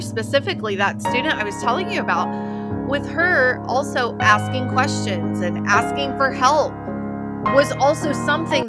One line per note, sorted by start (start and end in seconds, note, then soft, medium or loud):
0.00 1.04 C#2 soft
0.00 0.52 G#2 soft
0.00 1.12 A#2 soft
0.00 0.53 C#5 medium
0.52 1.08 G#2 soft
1.05 1.61 C#1 soft
1.05 1.62 C#2 soft
1.05 2.14 C#5 medium
1.05 2.17 A#5 medium
1.62 2.14 G#3 soft
1.62 2.15 C#4 soft
1.62 2.15 F4 soft
2.16 2.68 G#3 soft
2.16 2.68 C#4 soft
2.16 2.68 F4 soft
2.16 4.19 C#5 soft
2.16 4.22 G#5 medium
2.70 3.22 C#1 soft
2.70 3.22 C#2 soft
3.20 3.68 G#3 soft
3.20 3.69 C#4 soft
3.20 3.69 F4 soft
3.71 4.18 G#3 soft
3.71 4.19 C#4 soft
3.71 4.19 F4 soft
4.20 4.72 G#1 soft
4.20 4.72 G#2 medium
4.20 5.72 C5 medium
4.20 5.75 F#5 medium
4.71 5.20 G#3 soft
4.71 5.20 C4 soft
4.71 5.21 D#4 soft
5.23 5.72 G#3 soft
5.23 5.72 C4 soft
5.23 5.72 D#4 soft
5.74 6.29 C#1 soft
5.74 6.28 C#2 medium
5.74 7.42 G#4 medium
5.74 7.46 F5 medium
6.28 6.84 G#3 soft
6.28 6.84 C#4 soft
6.28 6.84 F4 soft
6.87 7.43 G#3 soft
6.87 7.43 C#4 soft
6.87 7.43 F4 soft
7.43 7.99 D#1 medium
7.43 8.53 C6 medium
7.47 8.01 D#2 medium
7.47 8.50 D#5 medium
8.01 8.49 F#3 soft
8.01 8.49 A#3 soft
8.01 8.50 D#4 soft
8.51 8.63 F#3 soft
8.51 8.63 A#3 soft
8.51 8.63 D#4 soft
8.51 8.63 D#5 medium
8.51 8.63 A#5 medium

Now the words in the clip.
specifically, that student I was telling you about, with her also asking questions and asking for help was also something